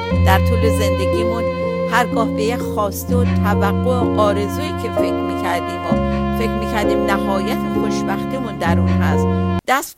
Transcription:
0.00 0.12 F4 soft
0.00 0.12 A#4 soft
0.00 0.13 C#5 soft
0.10 3.03 F2 soft
0.10 2.59 C5 soft
0.62 1.42 C#4 soft
1.13 1.92 F4 soft
1.62 2.40 A#4 soft
2.12 2.89 C#4 soft
2.61 3.08 A#4 soft
3.07 3.98 F#2 soft
3.07 8.61 F4 soft
3.53 4.00 A#4 soft
4.01 4.94 C#4 soft
4.01 4.94 F4 soft
4.01 4.94 A#4 soft
4.97 5.87 C#4 soft
4.97 5.87 F4 soft
4.97 5.88 A#4 soft
4.97 5.87 D#5 soft
5.90 6.80 C#2 soft
5.90 6.78 C#5 soft
6.83 7.70 C#4 soft
6.83 7.71 F4 soft
6.83 7.71 G#4 soft
6.83 8.16 C5 soft
7.74 8.62 C#4 soft
7.74 8.62 F4 soft
7.74 8.62 G#4 soft
8.65 9.56 F#2 soft
8.65 9.59 F4 soft
9.12 9.58 A#4 medium

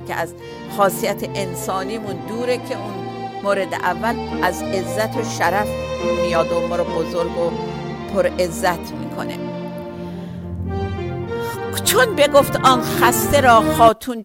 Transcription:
0.00 0.10 F1 medium
0.00 0.13 F4 medium
0.00 0.12 A#4 soft
0.13 0.41 C5 soft
0.40 1.21 D2 soft
0.40 1.21 D3 soft
0.40 1.20 F3 soft
0.40 1.20 A#3 soft
0.40 0.67 A#4 medium
0.40 1.23 D5 medium
0.68 0.74 G4 medium
0.82 0.96 A4 medium
0.95 1.03 A#4 medium
1.24 2.09 C2 soft
1.24 2.08 C3 medium
1.24 3.72 E3 soft
1.24 3.72 C4 medium
1.24 1.79 A4 medium
1.24 2.07 E5 soft
1.80 1.88 G4 medium
2.07 3.73 A#1 medium
2.07 2.87 A#2 medium
2.07 3.73 A#2 medium
2.07 2.13 G4 medium
2.07 3.73 G5 medium
2.23 2.36 E4 medium
2.36 2.64 F4 medium
2.64 2.78 E4 medium
2.78 2.92 F4 medium
2.91 3.47 G4 medium
3.46 3.61 C4 medium
3.61 3.75 E4 medium
3.75 4.46 D#2 medium
3.75 4.03 G4 loud
3.75 5.42 G5 medium
4.03 4.31 A4 medium
4.29 4.45 D#3 medium
4.29 4.45 A#3 medium
4.29 4.45 A#4 medium
4.46 4.51 D5 medium
4.59 5.31 A#1 medium
4.59 5.31 A#2 medium
4.59 4.74 D#5 medium
4.73 4.88 D5 medium
4.87 4.95 C5 medium
5.14 5.29 D#3 medium
5.14 5.29 A#3 medium
5.14 5.22 A#4 medium
5.43 6.15 D#2 medium
5.43 6.69 C5 loud
5.43 6.28 D#5 medium
6.00 6.14 F3 medium
6.00 6.14 A3 medium
6.29 7.01 D#2 medium
6.29 7.16 C5 medium
6.72 6.86 D5 medium
6.86 6.99 F3 medium
6.86 7.00 A3 medium
6.86 7.00 A#4 medium
7.01 7.15 C5 medium
7.14 7.99 D2 medium
7.14 7.99 F3 medium
7.14 7.99 A#3 medium
7.14 7.29 A#4 loud
7.14 8.01 F5 medium
7.29 7.44 G4 medium
7.42 7.73 A4 medium
7.71 8.02 G4 medium
8.01 8.92 D#2 medium
8.01 8.92 G3 medium
8.01 8.90 A#3 medium
8.01 8.31 F4 medium
8.01 8.91 D#5 medium
8.30 8.38 D#4 medium
8.60 8.91 D#4 medium
8.90 9.81 F1 soft
8.90 9.81 F2 soft
8.90 9.80 F3 medium
8.90 9.80 A#3 medium
8.90 10.41 D4 medium
8.90 10.24 D5 medium
9.81 10.49 F1 soft
9.81 9.88 F2 soft
9.81 10.49 F2 soft
9.81 10.10 F3 soft
9.90 9.96 F2 soft
9.97 10.03 F2 soft
10.04 10.12 F2 soft
10.11 10.19 F2 soft
10.11 10.19 G3 soft
10.21 10.28 F2 soft
10.29 10.36 F2 medium
10.37 10.42 F2 medium
10.37 10.48 F3 soft
10.44 10.50 F2 medium
10.52 10.57 F2 medium
10.59 10.67 F2 medium
10.69 10.98 G1 medium
10.69 10.98 G2 medium
10.69 10.83 G3 medium
10.69 10.97 G4 medium
10.69 10.83 G4 medium
10.69 10.98 G4 medium
10.69 10.98 G5 medium
10.98 11.28 F1 medium
10.98 11.28 F2 medium
10.98 11.14 F3 medium
10.98 11.28 F4 medium
10.98 11.12 F4 medium
10.98 11.08 F4 medium
10.98 11.06 F4 medium
10.98 11.07 F5 medium
11.27 11.57 A#1 medium
11.27 11.57 A#2 medium
11.27 11.41 A#3 medium
11.27 11.56 A#4 medium
11.27 11.34 A#4 medium
11.27 11.56 A#4 medium
11.27 11.36 A#5 medium
11.56 11.85 G1 medium
11.56 11.85 G2 medium
11.56 11.85 G3 medium
11.56 12.38 D4 medium
11.56 11.64 G4 medium
11.56 11.87 G4 medium
11.56 11.64 G4 medium
11.56 11.85 G5 medium
11.83 12.13 F1 medium
11.83 12.14 F2 medium
11.83 12.13 F3 medium
11.83 11.91 F4 medium
11.83 11.92 F4 medium
11.83 12.14 F4 medium
11.83 12.15 F4 medium
11.83 12.14 F5 medium
12.12 12.41 D2 medium
12.12 12.42 D2 medium
12.12 12.40 D3 medium
12.12 12.20 D4 medium
12.12 12.42 D4 medium
12.12 12.41 D4 medium
12.12 12.44 D4 medium
12.12 12.41 D5 medium
12.39 12.69 F1 medium
12.39 12.69 F2 medium
12.39 13.20 D3 medium
12.39 12.53 F3 medium
12.39 13.88 A#3 medium
12.39 12.47 F4 medium
12.39 12.68 F4 medium
12.39 12.69 F4 medium
12.39 12.71 F4 medium
12.39 12.48 F5 medium
12.67 12.83 D#2 medium
12.67 12.83 D#3 medium
12.67 12.82 D#4 medium
12.67 12.83 D#4 medium
12.67 12.86 D#4 medium
12.67 12.82 D#5 medium
12.81 12.97 G2 medium
12.81 12.97 G3 medium
12.81 12.96 G4 medium
12.81 12.97 G4 medium
12.81 12.96 G4 medium
12.81 12.96 G5 medium
12.85 12.99 G4 medium
12.94 13.10 F1 medium
12.94 13.11 F2 medium
12.94 13.03 F3 medium
12.94 13.09 F4 medium
12.94 13.10 F4 medium
12.94 13.10 F5 medium
13.09 13.25 A2 medium
13.09 13.24 A3 medium
13.09 13.25 A4 medium
13.09 13.24 A4 medium
13.09 13.17 A4 medium
13.09 13.15 A5 medium
13.22 13.52 G1 medium
13.22 13.52 G2 medium
13.22 13.36 G3 medium
13.22 13.30 G4 medium
13.22 13.53 G4 medium
13.22 13.31 G4 medium
13.22 13.52 G5 medium
13.50 13.88 D#2 medium
13.50 13.88 D#3 medium
13.50 13.88 D#4 loud
13.50 13.88 D#4 medium
13.50 13.88 D#5 medium
13.54 13.88 D#4 medium

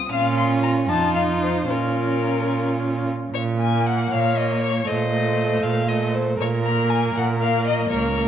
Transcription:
0.00 0.11 D#6 medium
0.11 0.90 A#2 soft
0.11 0.91 C#4 soft
0.11 0.84 F4 soft
0.11 0.37 F5 medium
0.38 0.46 C6 medium
0.63 0.71 A#5 medium
0.88 1.69 F2 soft
0.88 1.70 D#4 soft
0.88 1.68 F4 medium
0.88 1.14 A5 medium
1.15 1.23 F5 medium
1.43 1.72 C5 medium
1.69 3.09 A#2 soft
1.69 3.09 C#4 soft
1.69 3.09 F4 soft
1.69 3.06 A#4 medium
3.32 4.01 A#2 medium
3.32 3.42 C#5 medium
3.59 4.35 A#3 soft
3.59 3.88 G#5 medium
3.87 4.14 F#5 medium
4.11 4.78 A#2 soft
4.11 4.88 C#5 medium
4.11 4.39 F5 medium
4.36 4.86 A#3 soft
4.36 4.62 D#5 medium
4.62 4.90 C#5 medium
4.86 5.55 A#2 medium
4.86 5.11 A3 soft
4.86 6.16 C5 medium
4.86 5.65 D#5 medium
5.12 5.88 A3 soft
5.63 6.31 A#2 soft
5.63 5.90 F5 medium
5.88 6.39 A3 soft
5.88 6.16 D#5 soft
6.15 6.38 C5 soft
6.39 7.06 A#2 medium
6.39 7.87 A#4 medium
6.39 6.49 C#5 medium
6.64 7.38 A#3 soft
6.64 6.92 A#5 medium
6.90 7.15 G#5 medium
7.15 7.81 A#2 soft
7.15 7.25 F#5 medium
7.39 7.89 A#3 soft
7.39 7.65 F5 medium
7.67 7.91 D#5 medium
7.90 8.28 C#2 medium
7.90 8.16 A#3 soft
7.90 8.28 A#4 medium
7.90 8.28 C#5 medium
8.16 8.28 A#3 soft

